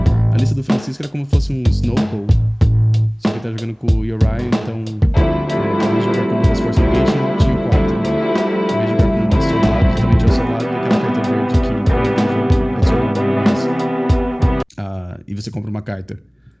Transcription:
0.06 0.47 A1 loud
0.06 kick loud
0.06 closed hi-hat medium
0.39 closed hi-hat medium
0.70 snare loud
0.70 closed hi-hat medium
1.03 closed hi-hat medium
1.33 kick medium
1.33 closed hi-hat loud
1.65 1.92 G1 medium
1.65 kick medium
1.65 closed hi-hat medium
1.84 closed hi-hat medium
1.97 snare loud
1.97 closed hi-hat loud
2.29 2.44 A1 medium
2.29 kick loud
2.29 closed hi-hat medium
2.61 3.02 A1 loud
2.61 kick loud
2.61 closed hi-hat medium
2.94 closed hi-hat medium
3.25 snare loud
3.25 closed hi-hat medium
3.58 closed hi-hat medium
3.88 kick loud
3.88 closed hi-hat loud
4.21 4.47 G1 medium
4.21 kick medium
4.21 closed hi-hat medium
4.39 snare soft
4.39 closed hi-hat medium
4.52 snare loud
4.52 closed hi-hat loud
4.86 closed hi-hat medium
5.02 5.14 D#2 medium
5.02 kick loud
5.15 5.46 D2 loud
5.15 5.57 D2 loud
5.15 5.46 C3 medium
5.15 5.46 F3 medium
5.15 5.46 G3 medium
5.15 5.46 A3 medium
5.15 5.46 E4 loud
5.15 kick loud
5.15 closed hi-hat medium
5.47 6.66 D2 loud
5.47 6.66 C3 loud
5.47 6.67 F3 loud
5.47 6.67 G3 medium
5.47 6.67 A3 medium
5.47 6.67 E4 loud
5.47 closed hi-hat medium
5.80 snare loud
5.80 closed hi-hat medium
6.14 closed hi-hat medium
6.44 kick loud
6.44 closed hi-hat medium
6.76 7.02 C2 medium
6.76 7.65 D2 loud
6.76 7.65 C3 medium
6.76 7.65 F3 loud
6.76 7.65 G3 loud
6.76 7.66 A3 medium
6.76 7.66 E4 loud
6.76 kick medium
6.76 closed hi-hat medium
6.94 closed hi-hat medium
7.08 snare loud
7.08 closed hi-hat loud
7.40 7.55 D2 medium
7.40 kick loud
7.40 closed hi-hat medium
7.72 8.00 D2 medium
7.72 8.13 D2 loud
7.72 8.00 C3 medium
7.72 8.00 F3 medium
7.72 8.01 G3 medium
7.72 8.01 A3 medium
7.72 8.01 E4 loud
7.72 kick loud
7.72 closed hi-hat medium
8.01 9.21 D2 loud
8.01 9.21 C3 medium
8.01 9.21 F3 medium
8.01 9.21 G3 medium
8.01 9.22 A3 medium
8.01 9.22 E4 loud
8.01 closed hi-hat medium
8.35 snare loud
8.35 closed hi-hat medium
8.69 closed hi-hat medium
8.99 9.32 C2 medium
8.99 kick loud
8.99 closed hi-hat medium
9.31 10.20 D2 medium
9.31 9.58 D2 medium
9.31 10.20 F3 medium
9.31 10.20 G3 medium
9.31 10.21 A3 medium
9.31 10.20 C4 medium
9.31 10.21 E4 loud
9.31 kick medium
9.31 closed hi-hat medium
9.50 snare soft
9.50 closed hi-hat medium
9.63 9.89 B1 medium
9.63 snare loud
9.63 closed hi-hat loud
9.82 kick loud
9.95 10.21 A#1 medium
9.95 closed hi-hat medium
10.13 kick loud
10.27 10.57 C3 loud
10.27 10.57 E3 medium
10.27 10.57 G3 medium
10.27 10.57 B3 loud
10.27 kick loud
10.27 closed hi-hat medium
10.59 11.78 C3 loud
10.59 11.78 E3 loud
10.59 11.78 G3 loud
10.59 11.78 B3 loud
10.59 closed hi-hat medium
10.91 snare loud
10.91 closed hi-hat medium
11.24 closed hi-hat medium
11.54 kick medium
11.54 closed hi-hat medium
11.86 12.75 C3 loud
11.86 12.76 E3 medium
11.86 12.76 G3 medium
11.86 12.76 B3 loud
11.86 kick medium
11.86 closed hi-hat medium
12.05 closed hi-hat medium
12.18 snare loud
12.18 closed hi-hat loud
12.50 kick loud
12.50 closed hi-hat medium
12.82 13.12 C3 medium
12.82 13.13 E3 medium
12.82 13.13 G3 loud
12.82 13.13 B3 loud
12.82 kick loud
12.82 closed hi-hat medium
13.13 14.33 C3 loud
13.13 14.33 E3 loud
13.13 14.33 G3 medium
13.13 14.33 B3 loud
13.13 closed hi-hat medium
13.46 snare loud
13.46 closed hi-hat medium
13.80 closed hi-hat medium
14.10 kick medium
14.10 closed hi-hat medium
14.40 14.63 C3 loud
14.40 14.63 E3 medium
14.40 14.63 G3 medium
14.40 14.63 B3 loud
14.40 kick medium
14.40 closed hi-hat medium

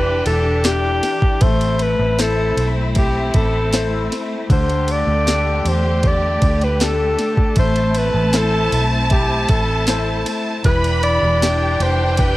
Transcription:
0.00 0.22 F1 medium
0.00 1.38 E3 medium
0.00 0.65 D4 soft
0.00 1.39 D4 medium
0.00 0.65 E4 soft
0.00 0.66 G4 medium
0.00 1.38 G4 medium
0.00 0.26 B4 loud
0.26 0.99 E1 medium
0.26 0.67 A4 medium
0.26 ride medium
0.64 1.40 D4 medium
0.64 1.40 E4 soft
0.64 1.44 G4 medium
0.64 1.40 G4 medium
0.64 snare loud
0.64 ride medium
1.03 snare soft
1.03 ride medium
1.22 kick loud
1.41 1.95 A1 medium
1.41 10.61 A3 medium
1.41 4.45 A3 medium
1.41 4.46 C4 medium
1.41 4.46 E4 medium
1.41 1.83 C5 loud
1.41 kick loud
1.41 ride medium
1.61 ride soft
1.79 2.22 B4 medium
1.79 ride medium
1.99 2.53 A1 loud
2.18 2.93 E4 medium
2.18 2.93 A4 soft
2.18 2.69 A4 loud
2.18 2.93 C5 medium
2.18 snare medium
2.18 ride medium
2.57 3.30 B1 medium
2.57 ride medium
2.95 3.38 G4 medium
2.95 kick medium
2.95 ride medium
3.34 4.07 A1 medium
3.34 4.12 A4 medium
3.34 kick medium
3.34 ride medium
3.73 4.48 E4 soft
3.73 4.48 A4 soft
3.73 4.48 C5 medium
3.73 snare medium
3.73 ride medium
4.12 snare soft
4.12 ride medium
4.49 5.03 D2 medium
4.49 7.54 D3 medium
4.49 7.53 D3 medium
4.49 7.54 G4 medium
4.49 4.93 C5 medium
4.49 kick loud
4.49 ride medium
4.69 ride soft
4.88 5.59 D5 loud
4.88 ride medium
5.07 5.61 D2 loud
5.27 6.01 D4 medium
5.27 6.01 G4 soft
5.27 6.01 A4 soft
5.27 snare medium
5.27 ride medium
5.59 5.70 D5 medium
5.65 6.38 E2 medium
5.65 6.09 C5 medium
5.65 ride medium
6.03 kick medium
6.03 ride medium
6.07 6.65 D5 loud
6.42 7.15 D2 loud
6.42 kick medium
6.42 ride medium
6.61 6.85 B4 medium
6.61 ride soft
6.80 7.55 D4 soft
6.80 7.55 G4 soft
6.80 7.55 A4 soft
6.80 7.58 A4 medium
6.80 snare loud
6.80 ride medium
7.19 snare soft
7.19 ride medium
7.37 kick loud
7.56 8.11 A1 loud
7.56 10.61 A3 medium
7.56 10.61 C4 medium
7.56 10.62 E4 medium
7.56 7.99 C5 medium
7.56 10.61 A5 loud
7.56 kick loud
7.56 ride medium
7.76 ride soft
7.95 8.38 B4 medium
7.95 ride medium
8.14 8.68 A1 medium
8.33 9.09 E4 soft
8.33 9.09 A4 soft
8.33 8.85 A4 loud
8.33 9.09 C5 medium
8.33 snare medium
8.33 ride medium
8.72 9.45 B1 medium
8.72 ride medium
9.10 9.52 G4 medium
9.10 kick medium
9.10 ride medium
9.49 10.22 A1 medium
9.49 10.27 A4 medium
9.49 kick medium
9.49 ride medium
9.87 10.63 E4 soft
9.87 10.63 A4 soft
9.87 10.63 C5 medium
9.87 snare loud
9.87 ride medium
10.26 snare soft
10.26 ride medium
10.63 11.18 E1 medium
10.63 12.37 E3 medium
10.63 12.37 D4 medium
10.63 12.37 G4 medium
10.63 11.01 B4 loud
10.63 11.41 B5 loud
10.63 kick loud
10.63 ride medium
10.84 ride soft
11.03 11.84 D5 loud
11.03 ride medium
11.22 11.76 E1 medium
11.41 12.16 D4 soft
11.41 12.17 E4 soft
11.41 12.17 G4 medium
11.41 12.37 G5 loud
11.41 snare loud
11.41 ride medium
11.80 12.37 F1 loud
11.80 12.22 C5 loud
11.80 ride medium
12.17 12.37 B4 medium
12.17 kick medium
12.17 ride medium

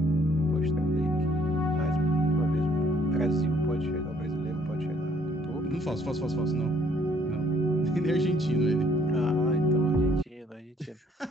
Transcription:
0.00 4.04 D#2 medium
0.00 4.04 D#3 medium
0.00 10.23 D#3 medium
0.00 10.23 G#3 medium
0.00 10.23 C#4 medium
0.00 10.23 F#4 medium
4.05 10.23 D#2 medium
4.05 10.23 D#3 medium
9.94 impact medium

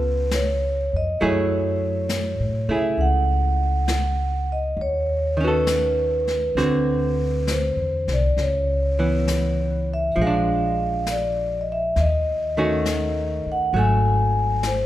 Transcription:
0.00 0.88 C#2 medium
0.00 1.19 B3 soft
0.00 1.21 F4 soft
0.00 1.22 A4 soft
0.00 0.39 B4 medium
0.31 0.96 C#5 medium
0.31 snare soft
0.31 hi-hat pedal soft
0.93 1.19 F2 soft
0.93 1.23 D#5 medium
1.20 2.36 F#2 medium
1.20 4.78 F#3 soft
1.20 2.68 A3 soft
1.20 2.69 E4 soft
1.20 2.70 G#4 soft
1.20 brush sweep soft
1.24 2.77 C#5 medium
2.09 snare soft
2.09 hi-hat pedal soft
2.40 2.67 A2 soft
2.68 2.96 C#3 soft
2.68 4.77 A3 soft
2.68 4.78 E4 soft
2.68 4.79 G#4 soft
2.74 3.01 E5 medium
2.98 4.73 C#2 medium
2.98 4.55 F#5 medium
2.98 brush sweep soft
3.88 snare soft
3.88 hi-hat pedal soft
4.52 4.79 D#5 medium
4.77 6.52 D#2 medium
4.77 brush sweep soft
4.81 5.37 C#5 medium
5.37 6.56 D#3 soft
5.37 6.57 C#4 soft
5.43 6.56 F#4 soft
5.43 7.55 B4 medium
5.48 6.61 A4 soft
5.67 snare soft
5.67 hi-hat pedal soft
6.27 snare soft
6.55 7.72 D2 medium
6.55 8.38 D3 soft
6.55 8.38 C4 soft
6.55 8.38 F#4 soft
6.55 brush sweep soft
6.55 snare soft
7.47 8.13 C5 medium
7.47 snare soft
7.47 hi-hat pedal soft
7.76 8.05 E2 soft
8.07 8.35 C2 soft
8.07 snare soft
8.13 8.40 D5 medium
8.37 10.13 C#2 medium
8.37 brush sweep soft
8.37 snare soft
8.42 9.88 C#5 medium
8.99 10.15 E3 soft
8.99 10.17 B3 soft
9.28 snare soft
9.28 hi-hat pedal soft
9.94 10.20 E5 medium
10.16 11.91 A#1 medium
10.16 11.95 F3 soft
10.16 brush sweep soft
10.22 11.98 G#3 soft
10.22 11.11 F5 medium
10.27 12.01 D4 soft
11.06 snare soft
11.06 hi-hat pedal soft
11.11 11.62 D5 medium
11.61 11.69 D#5 soft
11.72 11.99 E5 medium
11.96 13.43 D#2 medium
11.96 brush sweep soft
11.96 snare soft
12.00 13.53 D#5 medium
12.57 13.73 D#3 soft
12.57 13.75 A3 soft
12.57 13.75 C#4 soft
12.57 13.75 F#4 soft
12.86 snare soft
12.86 hi-hat pedal soft
13.46 muted upright bass stroke soft
13.52 13.78 F#5 medium
13.73 14.85 G#1 medium
13.73 14.85 F#3 soft
13.73 14.85 A3 soft
13.73 brush sweep soft
13.78 14.68 G#5 medium
14.63 14.85 C5 medium
14.63 snare soft
14.63 hi-hat pedal soft

